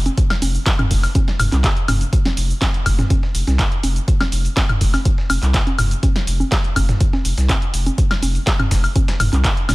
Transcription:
0.06 closed hi-hat, high conga, cabasa
0.17 kick, closed hi-hat, cabasa
0.30 snare, closed hi-hat, high woodblock
0.42 sub bass F1, closed hi-hat, open hi-hat, high conga, cabasa
0.55 closed hi-hat, cabasa
0.66 kick, snare, clap, closed hi-hat, cabasa
0.79 closed hi-hat, mid tom, high conga, high woodblock
0.91 sub bass F1, kick, closed hi-hat, open hi-hat, cabasa
1.03 snare, open hi-hat, cabasa, high woodblock
1.15 kick, closed hi-hat, high conga, cabasa
1.28 snare
1.39 sub bass F1, closed hi-hat, mid tom, open hi-hat, cabasa, high woodblock
1.52 sub bass C2, snare, clap, closed hi-hat, high conga, cabasa
1.64 kick, snare, clap, closed hi-hat, cabasa
1.77 closed hi-hat
1.88 sub bass F1, closed hi-hat, mid tom, open hi-hat, high conga, cabasa, high woodblock
2.01 closed hi-hat, cabasa
2.13 kick, closed hi-hat, cabasa
2.25 snare, closed hi-hat, high conga
2.37 sub bass F1, closed hi-hat, open hi-hat, cabasa
2.50 cabasa
2.61 kick, snare, clap, closed hi-hat, high conga, cabasa
2.74 closed hi-hat
2.86 sub bass F1, kick, closed hi-hat, open hi-hat, cabasa, high woodblock
2.99 snare, closed hi-hat, mid tom, high conga, cabasa
3.10 kick, closed hi-hat, high conga, cabasa
3.23 snare
3.35 sub bass F1, closed hi-hat, open hi-hat, cabasa
3.47 sub bass C2, snare, closed hi-hat, high conga, cabasa
3.59 kick, snare, clap, closed hi-hat, cabasa
3.72 closed hi-hat
3.83 sub bass F1, closed hi-hat, open hi-hat, high conga, cabasa
3.96 closed hi-hat, cabasa
4.08 kick, closed hi-hat, cabasa
4.21 snare, closed hi-hat, high conga, high woodblock
4.32 sub bass F1, closed hi-hat, open hi-hat, cabasa
4.45 closed hi-hat, cabasa
4.57 kick, snare, clap, closed hi-hat, high conga, cabasa
4.69 closed hi-hat, mid tom, high woodblock
4.81 sub bass F1, kick, closed hi-hat, open hi-hat, cabasa
4.94 snare, open hi-hat, high conga, cabasa, high woodblock
5.05 kick, closed hi-hat, cabasa
5.18 snare
5.30 sub bass F1, closed hi-hat, open hi-hat, high conga, cabasa, high woodblock
5.42 sub bass C2, snare, clap, closed hi-hat, cabasa
5.54 kick, snare, clap, closed hi-hat, cabasa
5.67 closed hi-hat, high conga
5.79 sub bass F1, closed hi-hat, mid tom, open hi-hat, cabasa, high woodblock
5.91 closed hi-hat, cabasa
6.03 kick, closed hi-hat, high conga, cabasa
6.16 snare, closed hi-hat
6.27 sub bass F1, closed hi-hat, open hi-hat, cabasa
6.40 high conga, cabasa
6.52 kick, snare, clap, closed hi-hat, cabasa
6.64 closed hi-hat
6.76 sub bass F1, kick, closed hi-hat, open hi-hat, high conga, cabasa, high woodblock
6.89 snare, closed hi-hat, mid tom, cabasa
7.00 kick, closed hi-hat, cabasa
7.13 snare, high conga
7.25 sub bass F1, closed hi-hat, open hi-hat, cabasa
7.38 sub bass C2, snare, closed hi-hat, cabasa
7.49 kick, snare, clap, closed hi-hat, high conga, cabasa
7.62 closed hi-hat
7.74 sub bass F1, closed hi-hat, open hi-hat, cabasa
7.86 closed hi-hat, high conga, cabasa
7.98 kick, closed hi-hat, cabasa
8.11 snare, closed hi-hat, high woodblock
8.22 sub bass F1, closed hi-hat, open hi-hat, high conga, cabasa
8.35 closed hi-hat, cabasa
8.47 kick, snare, clap, closed hi-hat, cabasa
8.60 closed hi-hat, mid tom, high conga, high woodblock
8.71 sub bass F1, kick, snare, closed hi-hat, open hi-hat, cabasa
8.84 open hi-hat, cabasa, high woodblock
8.96 kick, closed hi-hat, high conga, cabasa
9.08 snare, closed hi-hat
9.20 sub bass F1, closed hi-hat, mid tom, open hi-hat, cabasa, high woodblock
9.33 sub bass C2, clap, closed hi-hat, high conga, cabasa
9.44 kick, snare, clap, closed hi-hat, cabasa
9.57 closed hi-hat
9.69 sub bass F1, snare, closed hi-hat, mid tom, open hi-hat, high conga, cabasa, high woodblock

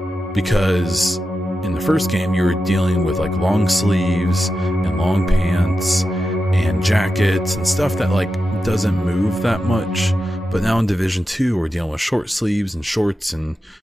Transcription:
Already playing: synth drone F#2 F#3, synth texture C#4 C#5
10.03 synth drone F#2 F#3, analog synth pad A3

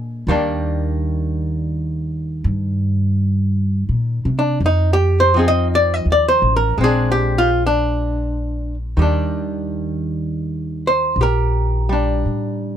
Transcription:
Already playing: upright bass A#2, hollow-body jazz guitar G#3 D4
0.27 upright bass D#2, hollow-body jazz guitar D#3 G3 A#3 D4
2.44 upright bass G2
3.89 upright bass A#2
4.25 upright bass C3
4.39 hollow-body jazz guitar D4
4.60 upright bass F2
4.66 hollow-body jazz guitar D#4
4.93 hollow-body jazz guitar G4
5.20 hollow-body jazz guitar C5
5.34 hollow-body jazz guitar F3 C4 D#4
5.39 hollow-body jazz guitar G#4
5.48 hollow-body jazz guitar D#5
5.75 hollow-body jazz guitar D5
5.94 hollow-body jazz guitar D#5
6.05 upright bass D#2
6.12 hollow-body jazz guitar D5
6.28 hollow-body jazz guitar C5
6.42 upright bass A1
6.56 hollow-body jazz guitar A#4
6.78 upright bass A#1, hollow-body jazz guitar G#3 C4
6.84 hollow-body jazz guitar D4 G#4
7.12 hollow-body jazz guitar G4
7.38 hollow-body jazz guitar F4
7.66 hollow-body jazz guitar D4
8.97 upright bass D#2, hollow-body jazz guitar D#3 G3
9.02 hollow-body jazz guitar D4
10.87 hollow-body jazz guitar C5
11.16 upright bass A#1
11.21 hollow-body jazz guitar G4 A#4
11.89 hollow-body jazz guitar G3 D4
12.25 upright bass A2

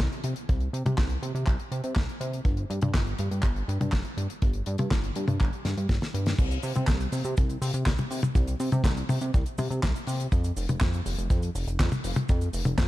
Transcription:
0.12 closed hi-hat
0.24 analog synth bass C3, closed hi-hat
0.36 closed hi-hat
0.49 analog synth bass C2, kick, closed hi-hat
0.60 closed hi-hat
0.73 analog synth bass C3, closed hi-hat
0.86 analog synth bass C3, closed hi-hat, high tom
0.98 analog synth bass C2, kick, snare, clap, closed hi-hat
1.09 closed hi-hat
1.23 analog synth bass C3, closed hi-hat
1.35 analog synth bass C3, closed hi-hat
1.47 analog synth bass C2, kick, clap, closed hi-hat
1.60 closed hi-hat
1.72 analog synth bass C3, closed hi-hat
1.84 analog synth bass C3, closed hi-hat
1.96 analog synth bass C2, kick, snare, clap, closed hi-hat
2.09 closed hi-hat
2.21 analog synth bass C3, closed hi-hat
2.33 closed hi-hat
2.45 analog synth bass G1, kick, closed hi-hat
2.57 closed hi-hat
2.70 analog synth bass G2, closed hi-hat
2.82 analog synth bass G2, closed hi-hat, high tom
2.94 analog synth bass G1, kick, snare, clap, closed hi-hat
3.07 closed hi-hat
3.19 analog synth bass G2, closed hi-hat
3.31 analog synth bass G2, closed hi-hat
3.43 analog synth bass G1, kick, clap, closed hi-hat
3.56 closed hi-hat
3.68 analog synth bass G2, closed hi-hat
3.81 analog synth bass G2, closed hi-hat, high tom
3.92 analog synth bass G1, kick, snare, clap, closed hi-hat
4.05 closed hi-hat
4.17 analog synth bass G2, closed hi-hat
4.30 closed hi-hat
4.42 analog synth bass G1, kick, closed hi-hat
4.53 closed hi-hat
4.66 analog synth bass G2, closed hi-hat
4.78 analog synth bass G2, closed hi-hat, high tom
4.91 analog synth bass G1, kick, snare, clap, closed hi-hat
5.04 closed hi-hat
5.16 analog synth bass G2, closed hi-hat
5.28 analog synth bass G2, closed hi-hat, high tom
5.40 analog synth bass G1, kick, clap, closed hi-hat
5.53 closed hi-hat
5.65 analog synth bass G2, snare, closed hi-hat
5.77 analog synth bass G2, closed hi-hat
5.89 analog synth bass G1, kick, snare, closed hi-hat
6.02 snare, closed hi-hat
6.14 analog synth bass G2, closed hi-hat
6.26 snare, closed hi-hat
6.39 analog synth bass C2, kick, closed hi-hat, crash, cabasa
6.51 closed hi-hat, cabasa
6.63 analog synth bass C3, open hi-hat, cabasa
6.75 analog synth bass C3, closed hi-hat, high tom, cabasa
6.87 analog synth bass C2, kick, snare, clap, closed hi-hat, cabasa
7.00 closed hi-hat, cabasa
7.12 analog synth bass C3, open hi-hat, cabasa
7.24 analog synth bass C3, closed hi-hat, cabasa
7.37 analog synth bass C2, kick, closed hi-hat, cabasa
7.50 closed hi-hat, cabasa
7.62 analog synth bass C3, open hi-hat, cabasa
7.74 analog synth bass C3, closed hi-hat, cabasa
7.86 analog synth bass C2, kick, snare, clap, closed hi-hat, cabasa
7.98 closed hi-hat, high tom, cabasa
8.11 analog synth bass C3, open hi-hat, cabasa
8.22 closed hi-hat, high tom, cabasa
8.35 analog synth bass C2, kick, closed hi-hat, cabasa
8.47 closed hi-hat, cabasa
8.60 analog synth bass C3, open hi-hat, cabasa
8.72 analog synth bass C3, closed hi-hat, high tom, cabasa
8.84 analog synth bass C2, kick, snare, clap, closed hi-hat, cabasa
8.97 closed hi-hat, cabasa
9.09 analog synth bass C3, open hi-hat, high tom, cabasa
9.21 analog synth bass C3, closed hi-hat, cabasa
9.34 analog synth bass C2, kick, closed hi-hat, cabasa
9.46 closed hi-hat, cabasa
9.58 analog synth bass C3, open hi-hat, high tom, cabasa
9.71 analog synth bass C3, closed hi-hat, cabasa
9.83 analog synth bass C2, kick, snare, clap, closed hi-hat, cabasa
9.96 closed hi-hat, cabasa
10.07 analog synth bass C3, open hi-hat, cabasa
10.20 closed hi-hat, cabasa
10.32 analog synth bass F2, kick, closed hi-hat, cabasa
10.44 closed hi-hat, cabasa
10.57 analog synth bass F1, open hi-hat, cabasa
10.69 analog synth bass F1, closed hi-hat, high tom, cabasa
10.81 analog synth bass F2, kick, snare, clap, closed hi-hat, cabasa
10.93 closed hi-hat, cabasa
11.06 analog synth bass F1, open hi-hat, cabasa
11.18 analog synth bass F1, closed hi-hat, cabasa
11.30 analog synth bass F2, kick, closed hi-hat, cabasa
11.42 closed hi-hat, cabasa
11.55 analog synth bass F1, open hi-hat, cabasa
11.67 analog synth bass F1, closed hi-hat, cabasa
11.79 analog synth bass F2, kick, snare, clap, closed hi-hat, cabasa
11.92 closed hi-hat, high tom, cabasa
12.04 analog synth bass F1, open hi-hat, cabasa
12.16 closed hi-hat, high tom, cabasa
12.29 analog synth bass F2, kick, closed hi-hat, cabasa
12.41 closed hi-hat, cabasa
12.53 analog synth bass F1, open hi-hat, cabasa
12.65 analog synth bass F1, closed hi-hat, high tom, cabasa
12.78 analog synth bass F2, kick, snare, clap, closed hi-hat, cabasa

